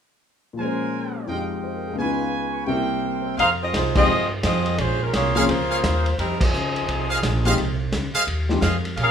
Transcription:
0.53 grand piano A#2 F3
0.58 grand piano G#3 C#4, trumpet section A#4 C5 G#5
0.65 grand piano C5
1.26 grand piano F2 F3 G#3 D#4, trumpet section D#5 F5 G5
1.31 grand piano G4
1.64 grand piano C5
1.76 grand piano A#4
1.88 grand piano G#4
1.93 grand piano C#2 C#3
1.99 grand piano B3 D#4, trumpet section B4 C#5 F5 G#5
2.04 grand piano F4
2.33 trumpet section B5
2.51 trumpet section C#6
2.67 grand piano C2 C3 A#3, trumpet section A#4 C5 E5 G5
2.71 grand piano E4 G4
3.03 grand piano A#4, trumpet section A#5
3.14 trumpet section C6
3.22 grand piano C5, trumpet section E6
3.37 upright bass F2, saxophone section D#4 G#4 C5 F5, trumpet section G#4 C5 D#5 F5, kick, ride
3.62 saxophone section C4 F4 G#4 D#5
3.73 upright bass C2, saxophone section G#3 D#4 F4 C5, kick, snare, hi-hat pedal, ride
3.95 grand piano F3 G#3 C4 D#4 G4, saxophone section C4 F4 G#4 D#5, kick, crash
4.08 upright bass G2
4.43 upright bass F2, saxophone section C4 F4 G#4 D#5, kick, snare, hi-hat pedal, ride
4.66 ride
4.78 upright bass A#1, saxophone section G#3 C#4 F4 C5, kick, ride
5.02 saxophone section G#3 C#4 F4 A#4
5.13 upright bass C2, saxophone section A#3 F4 G#4 C#5, kick, snare, hi-hat pedal, ride
5.35 grand piano F3 A#3 C4 C#4 G#4, trumpet section G#4 A#4 C#5 F5
5.48 upright bass C#2, saxophone section A#3 F4 G#4 C5, kick, ride
5.71 trumpet section G#4 A#4 C#5 F5
5.83 upright bass D#2, kick, snare, hi-hat pedal, ride
6.06 ride
6.18 upright bass F2, saxophone section G3 C4 D#4 A#4, kick, ride
6.41 saxophone section F3 C4 D#4 G#4, kick, crash
6.53 upright bass C#2, hi-hat pedal
6.76 ride
6.88 upright bass C2, kick, ride
7.10 trumpet section G#4 C5 D#5 F5
7.23 upright bass A#1, kick, snare, hi-hat pedal, ride
7.45 grand piano F3 G#3 C4 D#4 G4, trumpet section G#4 C5 D#5 F5, ride
7.58 upright bass C2, kick, ride
7.92 upright bass C#2, kick, snare, hi-hat pedal, ride
8.14 trumpet section G#4 C5 D#5 F5, muted upright bass stroke, ride
8.27 upright bass D#2, kick, ride
8.49 grand piano F3 G#3 C4 D#4 G4, snare
8.61 upright bass F2, trumpet section G#4 C5 D#5 F5, kick, snare, hi-hat pedal, ride
8.85 ride
8.97 upright bass A#2, trumpet section G#4 A#4 C#5 F5, kick, ride
9.01 saxophone section C#4 G#4 A#4 F5

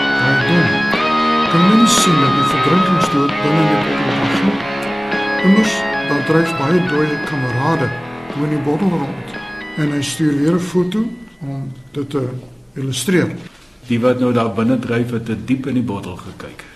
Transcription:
Already playing: fingered electric bass C#2, distorted electric guitar C#3 G#3 C#4, tonewheel organ E3 C#4 G#4 E5, lead electric guitar F#5
0.15 open hi-hat
0.41 fingered electric bass C#2, distorted electric guitar C#3 G#3 C#4, lead electric guitar G#5, kick, open hi-hat
0.67 fingered electric bass C#2, distorted electric guitar C#3 G#3, lead electric guitar G#5, open hi-hat
0.92 fingered electric bass D#2, distorted electric guitar D#3 A#3 D#4, tonewheel organ D#3 A#3 A#4 D#5, lead electric guitar D#5, snare, open hi-hat
1.19 open hi-hat
1.45 fingered electric bass C#2, distorted electric guitar C#3 G#3 C#4, tonewheel organ E3 C#4 G#4 C#5, kick, open hi-hat
1.71 fingered electric bass C#2, distorted electric guitar C#3 G#3, open hi-hat
1.97 fingered electric bass F#2, distorted electric guitar F#3 C#4 F#4, snare, open hi-hat
2.24 fingered electric bass C#2, distorted electric guitar C#3 G#3, open hi-hat
2.50 fingered electric bass D#2, distorted electric guitar D#3 A#3 D#4, kick, open hi-hat
2.77 fingered electric bass C#2, distorted electric guitar C#3 G#3, open hi-hat
3.03 snare, open hi-hat
3.28 fingered electric bass G#2, tonewheel organ D#3 G#3 D#5, distorted electric guitar G#3 D#4 G#4, kick, open hi-hat
3.55 open hi-hat
3.81 fingered electric bass C#2, distorted electric guitar C#3 G#3 C#4, tonewheel organ E3 C#4 E5, kick, open hi-hat
4.09 snare
4.23 snare
4.34 snare
4.48 snare
4.60 fingered electric bass C#2, distorted electric guitar C#3 G#3, steel-string acoustic guitar C#3, kick, crash
4.64 distorted electric guitar C#4
4.86 fingered electric bass G#2, steel-string acoustic guitar G#3
5.12 fingered electric bass G#2, steel-string acoustic guitar C#4, lead electric guitar G#5, snare, open hi-hat
5.39 steel-string acoustic guitar G#3, lead electric guitar B5, kick
5.66 fingered electric bass C#2, distorted electric guitar C#3 G#3 C#4, steel-string acoustic guitar E4, lead electric guitar A#5, kick, open hi-hat
5.91 fingered electric bass C#3, steel-string acoustic guitar C#4, lead electric guitar G#5
6.18 fingered electric bass C#2, steel-string acoustic guitar E3, snare, open hi-hat
6.45 fingered electric bass D#2, steel-string acoustic guitar G#3, lead electric guitar E5
6.58 snare
6.70 fingered electric bass E1, distorted electric guitar E2 B2 E3, steel-string acoustic guitar E2, lead electric guitar G#5, kick, open hi-hat
6.87 lead electric guitar F#5
6.96 fingered electric bass C#2, steel-string acoustic guitar G#3, lead electric guitar G#5
7.24 fingered electric bass E1, steel-string acoustic guitar B3, snare, open hi-hat
7.50 steel-string acoustic guitar G#3, kick
7.75 fingered electric bass E1, distorted electric guitar E2 B2 E3, steel-string acoustic guitar G#4, kick, open hi-hat
8.03 steel-string acoustic guitar B3
8.29 fingered electric bass B1, steel-string acoustic guitar E3, snare, open hi-hat
8.56 fingered electric bass A#1, steel-string acoustic guitar G#3
8.82 fingered electric bass G#1, distorted electric guitar G#2 D#3 G#3, steel-string acoustic guitar G#2, kick, open hi-hat
9.09 fingered electric bass D#2, steel-string acoustic guitar B3
9.34 fingered electric bass D#2, steel-string acoustic guitar D#4, lead electric guitar G#5, snare, open hi-hat
9.61 steel-string acoustic guitar B3, lead electric guitar B5, kick
9.87 fingered electric bass G#1, distorted electric guitar G#2 D#3 G#3, steel-string acoustic guitar G#4, lead electric guitar A#5, kick, open hi-hat
10.14 fingered electric bass G#2, steel-string acoustic guitar D#4
10.40 fingered electric bass G#1, steel-string acoustic guitar G#3, snare, open hi-hat
10.67 fingered electric bass C#2, steel-string acoustic guitar B3
10.81 snare
10.92 fingered electric bass B1, distorted electric guitar B2 F#3, steel-string acoustic guitar B2, lead electric guitar B5, kick, open hi-hat
10.97 distorted electric guitar B3
11.19 fingered electric bass G#1, steel-string acoustic guitar B3
11.46 fingered electric bass B1, steel-string acoustic guitar D#4, cross-stick, open hi-hat
11.72 steel-string acoustic guitar B3, kick
11.98 fingered electric bass B1, distorted electric guitar B2 F#3, steel-string acoustic guitar B4, kick, open hi-hat
12.02 distorted electric guitar B3
12.25 steel-string acoustic guitar D#4
12.51 fingered electric bass F#1, steel-string acoustic guitar F#3, cross-stick, open hi-hat
12.79 fingered electric bass B1, steel-string acoustic guitar B3

